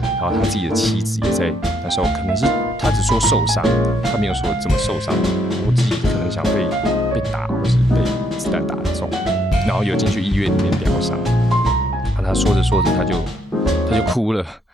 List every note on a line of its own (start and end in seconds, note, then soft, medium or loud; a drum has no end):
0.02 0.41 C2 medium
0.02 0.79 G5 medium
0.02 brush sweep soft
0.02 snare soft
0.29 0.42 A3 medium
0.29 0.42 A#3 medium
0.29 0.42 D4 medium
0.29 0.43 E4 medium
0.42 0.81 G2 medium
0.42 snare medium
0.42 hi-hat pedal medium
0.69 0.82 A3 medium
0.69 0.83 A#3 medium
0.69 0.83 D4 medium
0.69 0.83 E4 medium
0.83 1.22 A2 medium
0.83 snare soft
1.22 1.62 F2 medium
1.22 1.47 A3 medium
1.22 1.47 C4 medium
1.22 1.48 D4 medium
1.22 1.48 G4 medium
1.22 1.60 D5 medium
1.22 brush sweep soft
1.22 snare soft
1.62 2.02 E2 medium
1.62 1.90 F5 medium
1.62 snare medium
1.62 hi-hat pedal medium
1.88 2.02 G5 medium
2.03 2.42 D2 medium
2.03 2.30 F5 medium
2.03 snare soft
2.29 2.34 E5 medium
2.43 2.68 C#2 medium
2.43 2.67 A#3 medium
2.43 2.67 B3 medium
2.43 2.68 D#4 medium
2.43 2.68 F4 medium
2.43 2.81 F5 loud
2.43 brush sweep soft
2.43 snare soft
2.70 muted upright bass stroke soft
2.83 3.22 G#1 loud
2.83 3.11 G#5 medium
2.83 snare medium
2.83 hi-hat pedal medium
3.09 3.22 B5 medium
3.09 snare soft
3.23 3.62 A1 medium
3.23 3.48 A#5 loud
3.23 snare soft
3.49 3.54 G#5 medium
3.63 4.02 A#1 medium
3.63 3.87 G#3 medium
3.63 3.88 A#3 medium
3.63 3.88 C#4 medium
3.63 3.88 F4 medium
3.63 4.01 C#5 medium
3.63 brush sweep soft
3.63 snare soft
4.03 4.42 C2 medium
4.03 4.28 F5 medium
4.03 snare medium
4.03 hi-hat pedal soft
4.30 4.43 F#5 medium
4.43 4.83 C#2 medium
4.43 4.69 F5 medium
4.43 snare soft
4.69 5.61 C5 medium
4.69 kick medium
4.69 ride medium
4.83 5.23 G#2 medium
4.83 brush sweep soft
5.09 5.61 F#3 medium
5.09 5.61 G#3 medium
5.09 5.62 C4 medium
5.09 5.62 E4 medium
5.09 snare soft
5.23 5.63 F#2 medium
5.23 snare medium
5.23 hi-hat pedal medium
5.50 snare soft
5.64 5.89 B2 medium
5.78 snare medium
5.90 muted upright bass stroke soft
5.90 snare medium
6.03 6.43 G#2 medium
6.03 6.27 F3 soft
6.03 6.28 G#3 soft
6.03 6.28 C4 soft
6.03 6.28 D#4 medium
6.03 brush sweep soft
6.03 kick medium
6.03 snare soft
6.03 crash medium
6.43 6.83 C#2 medium
6.43 6.67 F3 medium
6.43 6.68 G#3 soft
6.43 6.68 C4 medium
6.43 6.68 D#4 medium
6.43 6.69 C#5 medium
6.43 snare medium
6.43 hi-hat pedal medium
6.71 6.86 F5 medium
6.71 snare soft
6.83 7.22 C2 medium
6.83 7.08 F3 medium
6.83 7.08 G#3 medium
6.83 7.08 C4 soft
6.83 7.09 D#4 medium
6.83 7.12 D#5 medium
6.83 snare soft
7.11 7.87 C#5 medium
7.23 7.63 A1 medium
7.23 brush sweep soft
7.23 snare soft
7.49 7.63 E3 medium
7.49 7.63 G3 medium
7.49 7.63 B3 medium
7.49 7.63 C#4 medium
7.64 8.04 B1 medium
7.64 snare soft
7.89 8.41 E3 medium
7.89 8.42 G3 medium
7.89 8.42 B3 medium
7.89 8.42 D#4 medium
8.04 8.43 C#2 medium
8.04 snare soft
8.04 hi-hat pedal soft
8.31 snare soft
8.44 8.84 D2 medium
8.44 9.57 E3 medium
8.44 9.57 F#3 soft
8.44 9.57 G#3 soft
8.44 9.57 C#4 medium
8.44 brush sweep soft
8.44 snare soft
8.84 9.24 E2 medium
8.84 9.13 D5 medium
8.84 snare medium
8.84 hi-hat pedal medium
9.11 9.25 F#5 medium
9.11 snare soft
9.25 9.64 F#2 medium
9.25 9.50 E5 medium
9.25 snare soft
9.52 10.29 F5 medium
9.52 kick medium
9.52 ride medium
9.65 10.04 B2 medium
9.65 brush sweep soft
9.92 10.04 D#3 medium
9.92 10.05 F#3 medium
9.92 10.05 A3 medium
9.92 10.05 C#4 medium
10.06 10.45 G#2 medium
10.06 snare medium
10.06 hi-hat pedal soft
10.31 kick medium
10.45 10.84 F#2 medium
10.45 10.69 D#3 medium
10.45 10.69 F#3 medium
10.45 10.70 A3 medium
10.45 10.70 C#4 medium
10.45 mid tom soft
10.59 mid tom medium
10.72 mid tom medium
10.85 11.25 F2 medium
10.85 11.98 C#3 medium
10.85 11.98 F3 soft
10.85 11.98 G#3 soft
10.85 11.99 C4 medium
10.85 brush sweep soft
10.85 kick medium
10.85 snare soft
10.85 crash medium
11.25 11.64 A#1 medium
11.25 11.53 G#5 medium
11.25 snare medium
11.25 hi-hat pedal soft
11.50 11.66 C6 medium
11.50 snare soft
11.64 12.03 C2 medium
11.64 11.93 A#5 medium
11.64 snare soft
11.93 12.06 G#5 medium
12.04 12.44 G#1 medium
12.04 brush sweep soft
12.04 snare soft
12.30 12.44 D#3 medium
12.30 12.44 F#3 soft
12.30 12.44 A#3 soft
12.30 12.45 C4 medium
12.45 12.84 A#1 medium
12.45 12.70 F#5 medium
12.45 snare medium
12.45 hi-hat pedal medium
12.72 12.87 A#5 medium
12.84 12.99 C2 medium
12.84 13.09 D#3 medium
12.84 13.09 F#3 soft
12.84 13.10 A#3 soft
12.84 13.10 D#4 medium
12.84 13.11 G#5 medium
12.84 snare soft
12.84 hi-hat pedal medium
12.98 13.11 G#1 medium
13.12 13.25 F#1 medium
13.12 13.17 F#5 medium
13.12 snare soft
13.26 13.65 C#2 medium
13.26 brush sweep soft
13.26 snare soft
13.52 14.04 D#3 medium
13.52 14.04 F3 soft
13.52 14.04 G#3 medium
13.52 14.05 C4 medium
13.66 14.05 D#2 medium
13.66 13.93 C#5 medium
13.66 snare medium
13.66 hi-hat pedal medium
13.91 14.07 F5 medium
13.91 snare soft
14.06 14.16 F2 medium
14.06 14.16 D#5 medium
14.06 snare soft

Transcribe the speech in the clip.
然后他自己的妻子也在那时候，可能是他只说受伤，他没有说怎么受伤。我自己可能想被被打，或是被子弹打中，然后有进去医院里面疗伤。啊，他说着说着，他就他就哭了，